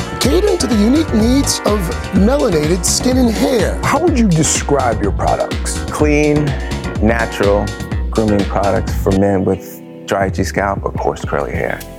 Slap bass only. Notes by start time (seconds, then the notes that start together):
0.24 G#2
0.60 D#2
0.95 F#2
1.08 G#1
1.20 G#1
1.91 D#2
2.16 D#2
2.52 A#1
2.88 C#2
3.00 A#1
3.12 A#1
3.84 A#1
4.08 G#2
4.44 D#2
4.80 F#2
4.92 G#1
5.04 G#1
5.75 D#2
6.00 D#2
6.36 A#1
6.71 C#2
6.84 A#1
7.08 C#2
7.92 G#2
8.28 D#2
8.64 F#2
8.76 G#1
8.88 G#1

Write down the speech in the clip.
catering to the unique needs of melanated skin and hair. How would you describe your products? Clean, natural grooming products for men with dry itchy scalp or coarse curly hair.